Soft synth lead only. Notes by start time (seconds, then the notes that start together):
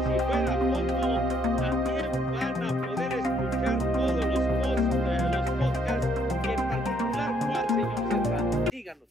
Already playing: D#5
0.20 G5
0.48 F5
1.59 D#5
2.97 G5
3.25 F5
3.81 D#5
4.08 D#5
4.64 G5
4.92 F5
5.75 D#5
6.03 A#4
6.30 G5
6.86 A#5
7.13 G#5
7.97 G5
8.25 D5
8.52 D#5